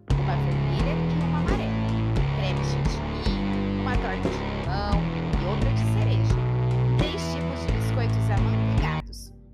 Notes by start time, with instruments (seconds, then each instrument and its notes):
0.10 fingered electric bass C#1, distorted electric guitar C#2, kick, ride
0.51 ride
0.79 fingered electric bass E1, distorted electric guitar E2, kick, ride
1.21 ride
1.36 snare
1.48 fingered electric bass A1, distorted electric guitar A2, kick, snare, ride
1.88 ride
2.15 fingered electric bass C#1, distorted electric guitar C#2, kick, ride
2.57 ride
2.85 fingered electric bass D1, distorted electric guitar D2, kick, ride
3.25 fingered electric bass G1, distorted electric guitar G2, kick, ride
3.53 ride
3.94 fingered electric bass F#1, distorted electric guitar F#2, kick, ride
4.11 snare
4.23 fingered electric bass C#1, distorted electric guitar C#2, snare, ride
4.63 fingered electric bass C#1, distorted electric guitar C#2, ride
4.92 fingered electric bass E1, distorted electric guitar E2, kick, ride
5.33 fingered electric bass C#1, distorted electric guitar C#2, kick, ride
5.61 fingered electric bass A1, distorted electric guitar A2, kick, ride
6.01 ride
6.30 fingered electric bass B1, distorted electric guitar B2, kick, ride
6.71 ride
6.99 fingered electric bass E2, distorted electric guitar E3, kick, snare, ride
7.41 ride
7.68 fingered electric bass A1, distorted electric guitar A2, kick, ride
8.09 ride
8.37 fingered electric bass A1, distorted electric guitar A2, kick, ride
8.77 fingered electric bass D#2, distorted electric guitar D#3, kick, ride